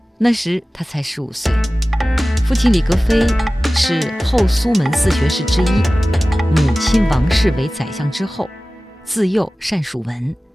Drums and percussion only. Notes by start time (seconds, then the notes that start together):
1.45 kick, closed hi-hat
1.64 closed hi-hat
1.82 closed hi-hat
1.93 low woodblock
2.00 kick, low woodblock
2.19 snare, closed hi-hat
2.37 closed hi-hat
2.55 closed hi-hat
2.66 low woodblock
2.74 closed hi-hat, tambourine
2.92 kick, closed hi-hat
3.10 closed hi-hat
3.21 kick, tambourine
3.28 closed hi-hat
3.39 tambourine, low woodblock
3.47 low woodblock
3.65 snare, closed hi-hat
3.76 low woodblock
3.83 closed hi-hat
4.02 closed hi-hat
4.20 kick, closed hi-hat
4.38 kick, closed hi-hat
4.56 closed hi-hat
4.75 closed hi-hat
4.86 low woodblock
4.93 kick, low woodblock
5.11 snare, closed hi-hat
5.30 closed hi-hat
5.48 closed hi-hat
5.59 low woodblock
5.66 closed hi-hat, tambourine
5.84 kick, closed hi-hat
6.03 closed hi-hat
6.14 kick, tambourine
6.21 closed hi-hat
6.32 tambourine, low woodblock
6.39 low woodblock
6.58 snare, closed hi-hat
6.68 low woodblock
6.76 closed hi-hat
6.87 low woodblock
6.94 closed hi-hat
7.12 kick, closed hi-hat
7.31 kick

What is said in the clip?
那时他才十五岁，父亲李格非是后苏门四学士之一，母亲王氏为宰相之后，自幼善属文，